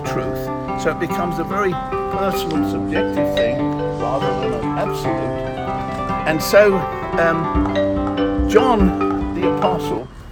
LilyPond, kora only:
<<
  \new Staff \with { instrumentName = "Kora" } { \time 12/8 \key g \major \tempo 4. = 96 r4 d'4. r4 c'4 g'4. | r4 a'4. r4 g'4 d''4. | r8. e''16 g''16 fis''16 e''16 d''16 e''16 d''16 c''16 b'16 c''16 d''16 c''16 b'16 a'16 g'16 fis'16 e'16 fis'16 g'16 e'16 d'16~ | d'16 r8. c'8 d''4 g'8 g'4 b'4. a'8 | }
  \new Staff \with { instrumentName = "Kora" } { \clef bass \time 12/8 \key g \major c4 r8 g4 g4 r8 c'4 g4 | g,4 r8 d4 d4 r8 g4 d4 | c4 r8 g4 g4 r8 c'4 g4 | g,4 r8 g,4 r8 g,4 r8 d4 r8 | }
>>